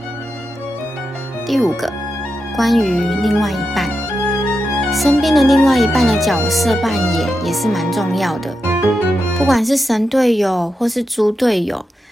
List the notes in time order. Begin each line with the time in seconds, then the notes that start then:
Already playing: A#2 C#4
0.03 F#5 F#6
0.22 F5 F6
0.59 C#5 C#6
0.78 C3 F4 D#5 D#6
0.96 F#5 F#6
1.15 F5 F6
1.33 A#2 D#5 D#6
1.52 C5 C6
1.70 C#5 C#6
1.89 C#2 G#5 G#6
2.25 A#5 A#6
2.43 G#5 G#6
2.80 F5 F6
2.98 D#2 G#4 F#5 F#6
3.35 G#5 G#6
3.54 C#2 F4 F#5 F#6
3.91 F5 F6
4.09 C2 G#4 G#5 G#6
4.45 A#5 A#6
4.64 C#2 F4 G#5 G#6
4.83 F#5 F#6
5.01 F5 F6
5.19 D2 F4 G#5 G#6
5.56 A#5 A#6
5.75 D#2 F#4 F#5 F#6
5.94 F5 F6
6.13 D#5 D#6
6.31 F2 A#4 F5 F6
6.69 F#5 F#6
6.88 F2 D#4 F5 F6
7.27 C5 C6
7.47 A#2 C#4 A#4 A#5
8.64 F2 F4 F6
8.82 G#2 G#4 G#6
9.01 F#2 F#4 F#6
9.19 F2 F4 F6